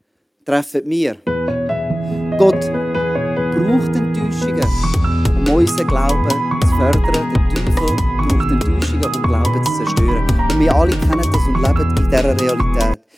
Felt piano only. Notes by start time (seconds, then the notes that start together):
1.27 E2
1.48 B2
1.69 E2
1.90 E3
2.11 E2
2.53 E2
2.73 B3
2.94 E2
3.16 B2
3.37 E2
3.57 E3
3.78 E2
4.20 E2
4.42 B3
4.62 B2
4.83 E3
5.04 B2
5.25 G#3
5.46 B2
5.88 B2
6.09 B4
6.30 B2
6.51 E3
6.72 B2
6.93 G#3
7.14 B2
7.56 B2
7.77 B4
7.98 B2
8.19 D#3
8.40 B2
8.61 G#3
8.82 B2
9.24 B2
9.45 B4
9.66 D#3
9.87 G3
10.08 D#3
10.29 A#3
10.50 D#3
10.92 D#3
11.13 D#4
11.34 B2
11.55 E3
11.76 B2
11.97 G#3
12.18 B2
12.60 B2
12.81 B4